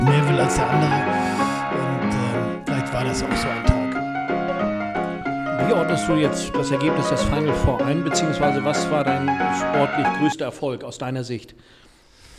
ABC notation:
X:1
M:2/4
L:1/16
Q:"Swing 16ths" 1/4=93
K:Db
V:1 name="Honky-tonk piano"
[=A=a] [Ff] [Gg] [Aa] [Gg] [_A_a]3 | [dad']8- | [dad']4 f2 e2 | f g f d e f g2 |
f e f e f c d2 | _c d c e d B c2 | d2 f2 g2 f2 | g a g e f g a2 |]
V:2 name="Honky-tonk piano" clef=bass
[G,,,G,,]2 [G,D]2 [A,,,A,,]2 [G,A,C]2 | [D,,D,]2 [F,A,D]2 [A,,,A,,]2 [F,A,D]2 | [D,,D,]2 [C,,C,]2 [B,,,B,,]2 [C,,C,]2 | D,2 [F,A,D]2 A,,2 [F,A,D]2 |
D,2 [F,A,D]2 A,,2 [F,A,D]2 | D,2 [F,A,D]2 A,,2 [F,A,D]2 | D,2 [F,A,D]2 A,,2 [F,A,D]2 | G,,2 [G,B,D]2 D,,2 [G,B,D]2 |]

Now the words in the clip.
mehr will als der andere. Und ähm, vielleicht war das auch so ein Tag. Wie ordnest du jetzt das Ergebnis des Final Four ein, beziehungsweise was war dein sportlich größter Erfolg aus deiner Sicht?